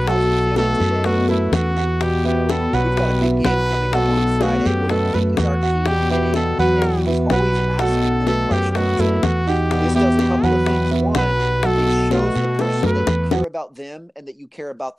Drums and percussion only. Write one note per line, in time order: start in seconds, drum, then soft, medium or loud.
0.07 high bongo medium
0.07 long guiro medium
0.32 high bongo soft
0.56 high bongo medium
0.56 short guiro medium
0.80 high bongo soft
0.80 short guiro medium
1.04 high bongo medium
1.04 long guiro medium
1.28 high bongo soft
1.53 high bongo medium
1.53 low bongo medium
1.53 short guiro medium
1.77 short guiro medium
2.01 high bongo medium
2.01 long guiro medium
2.49 high bongo medium
2.49 short guiro medium
2.73 short guiro medium
2.97 high bongo medium
2.97 long guiro medium
3.45 high bongo medium
3.45 low bongo medium
3.45 short guiro medium
3.70 short guiro medium
3.93 high bongo medium
3.93 long guiro medium
4.17 high bongo soft
4.41 high bongo medium
4.41 short guiro medium
4.65 high bongo soft
4.65 short guiro medium
4.89 high bongo medium
4.89 long guiro medium
5.13 high bongo soft
5.37 high bongo medium
5.37 low bongo medium
5.37 short guiro medium
5.63 short guiro medium
5.86 high bongo medium
5.86 long guiro medium
6.34 high bongo medium
6.34 short guiro medium
6.59 short guiro medium
6.82 high bongo medium
6.82 long guiro medium
7.30 high bongo medium
7.30 low bongo medium
7.30 short guiro medium
7.55 short guiro medium
7.79 high bongo medium
7.79 long guiro medium
8.03 high bongo soft
8.27 high bongo medium
8.27 short guiro medium
8.51 high bongo soft
8.51 short guiro medium
8.75 high bongo medium
8.75 long guiro medium
8.99 high bongo soft
9.23 high bongo medium
9.23 low bongo medium
9.23 short guiro medium
9.48 short guiro medium
9.71 high bongo medium
9.71 long guiro medium
10.19 high bongo medium
10.19 short guiro medium
10.44 short guiro medium
10.66 high bongo medium
10.66 long guiro medium
11.15 high bongo medium
11.15 low bongo medium
11.15 short guiro medium
11.40 short guiro medium
11.63 high bongo medium
11.63 long guiro medium
11.87 high bongo soft
12.11 high bongo medium
12.11 short guiro medium
12.35 high bongo soft
12.35 short guiro medium
12.59 high bongo medium
12.59 long guiro medium
12.83 low bongo loud
13.07 low bongo loud
13.07 short guiro medium
13.31 low bongo medium
13.31 short guiro medium